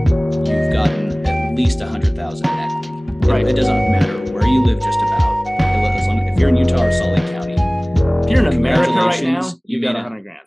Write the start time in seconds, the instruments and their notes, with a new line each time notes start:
0.04 upright bass D#2, tine electric piano D#3 A#3 F4, kick, shaker
0.10 tine electric piano G4 C#5
0.32 shaker
0.46 flute D#5, closed hi-hat, shaker
0.70 upright bass C#2
0.85 snare, shaker
1.10 muted upright bass stroke, shaker
1.24 upright bass D#2, flute G5, closed hi-hat, shaker
1.65 kick, shaker
1.91 shaker
2.03 kick, closed hi-hat, shaker
2.30 shaker
2.44 flute A#5, snare, shaker
2.69 shaker
2.83 closed hi-hat, shaker
3.08 upright bass D#2
3.20 upright bass G#1, tine electric piano G#3 D#4 F#4, kick, shaker
3.25 tine electric piano A#4 B4 C#5
3.48 shaker
3.62 flute F#5, closed hi-hat, shaker
3.86 upright bass F#1
4.01 snare, shaker
4.26 muted upright bass stroke, shaker
4.41 upright bass G#1, flute A#5, kick, closed hi-hat, shaker
4.65 kick
4.81 flute A#5, shaker
5.07 shaker
5.19 kick, closed hi-hat, shaker
5.45 flute F#5, shaker
5.59 upright bass F#1, snare, shaker
5.84 shaker
5.98 upright bass F#1, closed hi-hat, shaker
6.36 upright bass F1, tine electric piano F3 F4 G#4, kick, shaker
6.41 tine electric piano B4 D#5
6.64 shaker
6.77 flute D#5, closed hi-hat, shaker
7.02 upright bass F1, shaker
7.17 snare, shaker
7.41 muted upright bass stroke, shaker
7.57 upright bass F#1, flute G#5, kick, closed hi-hat, shaker
7.82 shaker
7.93 upright bass E1, tine electric piano E3 E4 G#4, kick, shaker
7.99 tine electric piano A#4 C#5
8.07 tine electric piano D5
8.22 shaker
8.35 kick, closed hi-hat, shaker
8.75 flute A#5, snare, shaker
9.00 shaker
9.14 closed hi-hat, shaker